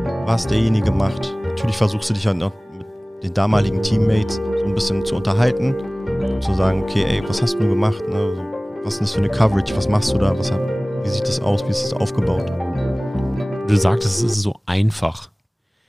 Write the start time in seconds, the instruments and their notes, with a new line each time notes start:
Already playing: felt piano D4 G4 A#4 C5, synth texture A5
0.04 detuned saw bass F2, tine electric piano C3 A#3 F4, felt piano D5, tabla na
0.09 tine electric piano E5
0.28 felt piano G5, tabla na
0.43 detuned saw bass C2, tine electric piano C3 A#3 F4, felt piano G4, tabla na
0.47 tine electric piano D5
0.67 felt piano D4
0.82 detuned saw bass C2, felt piano G3, tabla na, tabla ge
1.05 tine electric piano C3 A#3 F4, felt piano G4, tabla na
1.09 tine electric piano D5
1.21 felt piano G4, tabla na
1.43 felt piano A#4, tabla ge
1.59 felt piano A#4, tabla na
1.82 felt piano G4, tabla na
3.51 detuned saw bass G1, tine electric piano G3 F4 G4, felt piano G4, soft synth lead A#4, sub drop
3.55 tine electric piano A#4
3.75 felt piano D4
3.90 detuned saw bass G1, felt piano G3, soft synth lead A#4
4.10 tine electric piano G3 F4, felt piano G4
4.16 tine electric piano A#4 A5
4.29 felt piano G4
4.52 felt piano A#4
4.68 felt piano A#4, soft synth lead A#4
4.91 felt piano G4
5.06 felt piano G4
5.29 felt piano D4, soft synth lead A#4
5.45 felt piano C5
5.68 felt piano G4
5.84 felt piano G4
6.06 detuned saw bass F1, felt piano A#4
6.20 detuned saw bass C2, tine electric piano G3 F4 A4, felt piano D5
6.25 tine electric piano A#4
6.45 felt piano G5
6.59 detuned saw bass G1, tine electric piano G3 F4 A5, felt piano G4
6.63 tine electric piano A#4
6.83 felt piano D4
6.99 detuned saw bass G1, felt piano G3
7.20 tine electric piano G3 F4 A4, felt piano G4
7.25 tine electric piano A#4
7.37 soft synth lead F4, felt piano G4
7.60 felt piano A#4
7.76 felt piano A#4
7.99 felt piano G4, soft synth lead A4
8.14 felt piano G4
8.37 felt piano D4
8.53 felt piano C5
8.76 felt piano G4
8.91 felt piano G4
9.14 detuned saw bass F1, felt piano A#4
9.29 detuned saw bass C2, felt piano D5
9.52 felt piano G5
9.66 detuned saw bass C2, tine electric piano C3 A#3 F4, felt piano G4, soft synth lead C5
9.71 tine electric piano D5
9.91 felt piano D4
10.06 detuned saw bass C2, felt piano G3, soft synth lead C5
10.26 tine electric piano C3 A#3, felt piano G4
10.32 tine electric piano F4 D5
10.45 felt piano G4
10.68 felt piano A#4
10.84 felt piano A#4, soft synth lead C5
11.07 felt piano G4
11.22 felt piano G4
11.45 felt piano D4, soft synth lead C5
11.60 felt piano C5
11.84 felt piano G4
11.99 felt piano G4
12.22 detuned saw bass A#1, felt piano A#4
12.35 detuned saw bass F2, tine electric piano C3 A#3 F4, felt piano D5
12.40 tine electric piano E5
12.60 felt piano G5
12.73 detuned saw bass C2, tine electric piano C3 A#3 F4, felt piano G4
12.78 tine electric piano D5
12.98 felt piano D4
13.14 detuned saw bass C2, felt piano G3
13.36 tine electric piano C3 A#3 F4, felt piano G4
13.40 tine electric piano D5
13.52 felt piano G4, soft synth lead G4
13.75 felt piano A#4
13.91 felt piano A#4
14.14 soft synth lead F4, felt piano G4
14.29 felt piano G4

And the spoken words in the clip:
was derjenige macht. Natürlich versuchst du dich halt noch mit den damaligen Teammates so ein bisschen zu unterhalten und zu sagen, okay, ey, was hast du gemacht? Ne? So, was ist das für eine Coverage? Was machst du da? Was, wie sieht das aus? Wie ist das aufgebaut? Du sagtest, es ist so einfach.